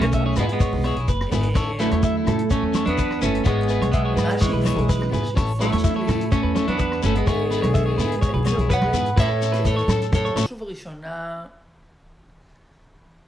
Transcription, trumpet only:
1.81 2.48 E4 medium
2.51 2.84 A4 medium
2.87 3.20 B4 medium
3.24 3.45 A4 medium
3.46 3.90 G#4 medium
3.94 4.38 G#4 medium
4.42 5.09 E4 medium
5.62 6.29 E4 medium
6.33 6.66 A4 medium
6.68 7.01 B4 medium
7.04 7.18 A4 medium
7.16 8.70 G#4 medium
8.74 9.16 B4 medium
9.21 9.63 C#5 medium
9.69 10.11 A4 medium
10.15 10.46 A4 medium

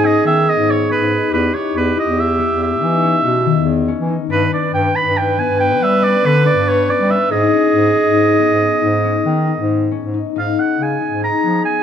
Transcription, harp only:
0.00 0.24 B3 medium
0.00 0.89 C#4 medium
0.00 0.46 D#4 medium
0.25 2.38 B3 medium
0.46 1.11 D#4 medium
0.90 3.02 C#4 medium
1.11 1.39 D#4 medium
1.33 1.60 E4 medium
1.54 2.03 D#4 medium
1.97 2.17 E4 medium
2.17 2.87 E4 medium
2.39 3.24 B3 medium
2.81 4.08 D#4 medium
3.03 3.88 C#4 medium
3.24 5.37 B3 medium
3.46 4.36 D#3 medium
3.88 4.36 C#4 medium
4.09 4.36 D#4 medium
4.30 4.58 D4 medium
4.52 5.01 C#4 medium
4.95 5.16 D4 medium
5.16 5.80 D4 medium
5.38 6.23 B3 medium
5.81 6.08 D4 medium
6.02 6.51 C#4 medium
6.23 8.39 B3 medium
6.45 6.94 D4 medium
6.88 7.15 C#4 medium
7.09 7.37 D4 medium
7.31 7.95 D#4 medium
7.53 9.04 C#4 medium
7.95 8.17 D#4 medium
8.17 8.81 D#4 medium
8.39 9.25 B3 medium
8.82 9.47 D#4 medium
9.04 9.91 C#4 medium
9.25 11.43 B3 medium
9.47 10.13 D#4 medium
9.91 10.57 C#4 medium
10.14 10.35 D#4 medium
10.36 11.00 D#4 medium
10.58 11.83 C#4 soft
11.00 11.22 D#4 medium
11.22 11.83 D#4 medium
11.43 11.83 B3 medium

